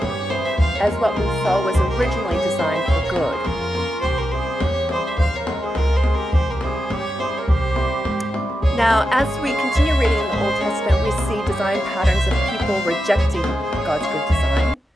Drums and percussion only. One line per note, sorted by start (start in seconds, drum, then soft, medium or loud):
0.02 davul high medium
0.30 davul high medium
0.58 davul low medium
0.74 davul high soft
0.87 davul high medium
1.03 davul high soft
1.17 davul high medium
1.45 davul high medium
1.74 davul low medium
1.91 davul high soft
2.03 davul high medium
2.18 davul high soft
2.31 davul high medium
2.59 davul high medium
2.88 davul low medium
3.04 davul high soft
3.16 davul high medium
3.45 davul high medium
3.61 davul high soft
3.75 davul high medium
4.03 davul low medium
4.19 davul high soft
4.48 davul high soft
4.61 davul high medium
4.89 davul high medium
5.18 davul low medium
5.34 davul high soft
5.47 davul high medium
5.63 davul high soft
5.75 davul high medium
6.04 davul high medium
6.32 davul low medium
6.48 davul high soft
6.61 davul high medium
6.77 davul high soft
6.90 davul high medium
7.19 davul high soft
7.48 davul low medium
7.64 davul high soft
7.76 davul high medium
7.93 davul high soft
8.05 davul high medium
8.21 davul high soft
8.34 davul high medium
8.50 davul high soft
8.63 davul low medium
8.79 davul high soft
8.90 davul high medium
9.07 davul high soft
9.19 davul high medium
9.35 davul high soft
9.47 davul high medium
9.64 davul high soft
9.77 davul low medium
9.93 davul high soft
10.05 davul high medium
10.21 davul high soft
10.33 davul high medium
10.49 davul high soft
10.61 davul high soft
10.77 davul high soft
10.89 davul low medium
11.05 davul high soft
11.18 davul high medium
11.33 davul high soft
11.47 davul high medium
11.62 davul high soft
11.75 davul high medium
11.91 davul high soft
12.03 davul low medium
12.19 davul high soft
12.31 davul high medium
12.47 davul high soft
12.60 davul high medium
12.75 davul high soft
12.88 davul high medium
13.16 davul low medium
13.32 davul high soft
13.44 davul high medium
13.60 davul high soft
13.73 davul high medium
14.01 davul high medium
14.17 davul high soft
14.29 davul low medium
14.45 davul high soft
14.57 davul high medium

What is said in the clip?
as what we saw was originally designed for good. Now, as we continue reading in the Old Testament, we see design patterns of people rejecting God's good design